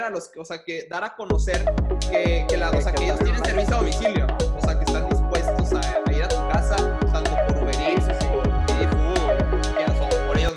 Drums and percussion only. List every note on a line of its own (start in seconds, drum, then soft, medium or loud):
1.30 kick loud
1.54 open hi-hat medium
1.54 percussion blips medium
1.78 kick loud
2.02 open hi-hat medium
2.25 kick loud
2.49 open hi-hat medium
2.73 kick loud
2.97 open hi-hat medium
3.21 kick loud
3.45 open hi-hat medium
3.45 percussion blips medium
3.68 kick loud
3.92 open hi-hat medium
4.16 kick loud
4.29 percussion blips medium
4.40 kick medium
4.40 open hi-hat medium
4.63 kick loud
4.87 open hi-hat medium
5.11 kick loud
5.35 open hi-hat medium
5.35 percussion blips medium
5.59 kick loud
5.83 open hi-hat medium
6.06 kick loud
6.30 open hi-hat medium
6.54 kick loud
6.78 open hi-hat medium
7.02 kick loud
7.25 open hi-hat medium
7.25 percussion blips medium
7.49 kick loud
7.73 open hi-hat medium
7.97 kick loud
8.10 percussion blips medium
8.21 kick medium
8.21 open hi-hat medium
8.44 kick loud
8.68 open hi-hat medium
8.92 kick loud
9.16 open hi-hat medium
9.16 percussion blips medium
9.40 kick loud
9.63 open hi-hat medium
9.87 kick loud
10.11 open hi-hat medium
10.35 kick loud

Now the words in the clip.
a los, o sea, que dar a conocer que, que, la, o sea, que, ellos tienen servicio a domicilio, ¿no? O sea, que están dispuestos a, ir a tu casa, tanto por Uber Eats, por Didi Food o lo que tú quieras, o por ellos